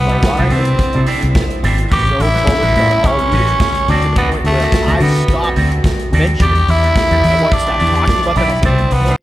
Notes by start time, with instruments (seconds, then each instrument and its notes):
Already playing: fingered electric bass C2, french horn section C3 A3 D4 E4, tenor saxophone B3
0.09 clean electric guitar C4 E4 A4 D5, closed hi-hat
0.23 muted clean electric guitar stroke, kick, snare, closed hi-hat
0.37 fingered electric bass C2, clean electric guitar C4 E4 A4 D5, closed hi-hat
0.50 fingered electric bass C3, clean electric guitar C4 E4 A4 D5, tenor saxophone C4, open hi-hat
0.65 muted clean electric guitar stroke, closed hi-hat
0.79 muted clean electric guitar stroke, muted fingered electric bass stroke, kick, closed hi-hat
0.93 fingered electric bass C3, clean electric guitar C4 E4 A4 D5, closed hi-hat
1.07 clean electric guitar C4 E4 A4 D5, open hi-hat
1.22 fingered electric bass C2, muted clean electric guitar stroke, closed hi-hat
1.35 kick, snare, closed hi-hat
1.50 muted clean electric guitar stroke, closed hi-hat
1.63 fingered electric bass G#1, clean electric guitar C4 E4 A4 D5, open hi-hat
1.77 muted clean electric guitar stroke, closed hi-hat
1.90 fingered electric bass A1, clean electric guitar G3 C#4 F#4 B4, french horn section G3 C#4, tenor saxophone G4, kick, closed hi-hat
2.05 muted clean electric guitar stroke, closed hi-hat
2.19 fingered electric bass A1, tenor saxophone E4, muted clean electric guitar stroke, open hi-hat
2.34 clean electric guitar G3 C#4 F#4 B4, snare, closed hi-hat
2.47 muted clean electric guitar stroke, kick, snare, closed hi-hat
2.62 fingered electric bass A1, clean electric guitar G3 C#4 F#4 B4, closed hi-hat
2.75 fingered electric bass A2, clean electric guitar G3 C#4 F#4 B4, open hi-hat
2.91 muted clean electric guitar stroke, closed hi-hat
3.04 tenor saxophone C#4, muted clean electric guitar stroke, kick, closed hi-hat
3.18 clean electric guitar G3 C#4 F#4 B4, closed hi-hat
3.32 fingered electric bass A1, clean electric guitar G3 C#4 F#4 B4, open hi-hat
3.48 muted clean electric guitar stroke, closed hi-hat
3.60 kick, snare, closed hi-hat
3.75 muted clean electric guitar stroke, closed hi-hat
3.88 fingered electric bass D2, french horn section C3 D3 F#4, clean electric guitar C4 F#4 A4 D5, tenor saxophone D4, open hi-hat
4.03 closed hi-hat
4.16 tenor saxophone B3, clean electric guitar C4 F#4 A4 D5, kick, closed hi-hat
4.32 muted clean electric guitar stroke, closed hi-hat
4.44 fingered electric bass D2, tenor saxophone A3, muted clean electric guitar stroke, open hi-hat
4.60 clean electric guitar C4 F#4 A4 D5, snare, closed hi-hat
4.72 muted clean electric guitar stroke, kick, snare, closed hi-hat
4.87 fingered electric bass D2, clean electric guitar C4 F#4 A4 D5, closed hi-hat
5.00 fingered electric bass D3, tenor saxophone B3, clean electric guitar C4 F#4 A4 D5, open hi-hat
5.16 muted clean electric guitar stroke, closed hi-hat
5.28 muted clean electric guitar stroke, kick, closed hi-hat
5.43 clean electric guitar C4 F#4 A4 D5, closed hi-hat
5.56 fingered electric bass D2, clean electric guitar C4 F#4 A4 D5, open hi-hat
5.71 muted clean electric guitar stroke, closed hi-hat
5.84 kick, snare, closed hi-hat
5.99 muted clean electric guitar stroke, closed hi-hat
6.12 fingered electric bass D#2, clean electric guitar C4 F#4 A4 D5, open hi-hat
6.27 muted clean electric guitar stroke, closed hi-hat
6.40 fingered electric bass E2, french horn section E3 B3 D4 G4, clean electric guitar B3 E4 G4 D5, tenor saxophone G4, kick, closed hi-hat
6.54 muted clean electric guitar stroke, closed hi-hat
6.68 fingered electric bass E2, tenor saxophone E4, muted clean electric guitar stroke, open hi-hat
6.83 clean electric guitar B3 E4 G4 D5, closed hi-hat
6.96 kick, snare, closed hi-hat
7.11 fingered electric bass E2, clean electric guitar B3 E4 G4 D5, closed hi-hat
7.24 fingered electric bass E3, clean electric guitar B3 E4 G4 D5, open hi-hat
7.39 muted clean electric guitar stroke, closed hi-hat
7.52 tenor saxophone D4, muted clean electric guitar stroke, kick, closed hi-hat
7.66 clean electric guitar B3 E4 G4 D5, closed hi-hat
7.79 fingered electric bass E2, clean electric guitar B3 E4 G4 D5, open hi-hat
7.95 muted clean electric guitar stroke, closed hi-hat
8.08 kick, snare, closed hi-hat
8.22 muted clean electric guitar stroke, closed hi-hat
8.36 fingered electric bass B1, clean electric guitar B3 E4 G4 D5, tenor saxophone E4, open hi-hat
8.49 muted clean electric guitar stroke, closed hi-hat
8.63 fingered electric bass C2, french horn section C3 A3 E4, clean electric guitar C4 E4 A4 D5, tenor saxophone C4, kick, closed hi-hat
8.78 muted clean electric guitar stroke, closed hi-hat
8.91 fingered electric bass C2, tenor saxophone B3, muted clean electric guitar stroke, open hi-hat
9.06 clean electric guitar C4 E4 A4 D5, snare, closed hi-hat